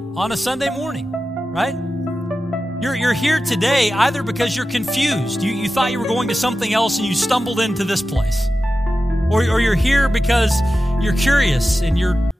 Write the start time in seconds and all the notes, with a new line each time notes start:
Already playing: A2 G3 C#4 G4 A4 G5
0.19 G4
0.66 A2 F3 C4 F5
1.13 E5
1.36 F4 F5
1.60 E4
2.07 F4 E5
2.30 D5
2.53 E5
3.01 A5
3.24 F4
3.48 E4
3.71 C5
3.95 F4
4.41 G3 C#4 E4 E5
4.88 D5 G5
5.11 G4 E5
5.36 C#4
5.82 G4 D5
6.04 C#5
6.28 C#4 A#4
6.76 G5
6.99 G4
7.22 C#4 A4
7.69 G4
8.16 F1 C3 F3 A3 E5
8.63 A5
8.86 F4
9.10 E4
9.22 F2
9.51 F1
9.57 F4
9.80 F1
10.04 E5
10.27 C2
10.51 A5
10.74 F1 F4
10.98 E4
11.45 F4
11.68 F1
11.91 A1 C#3 G3 C#4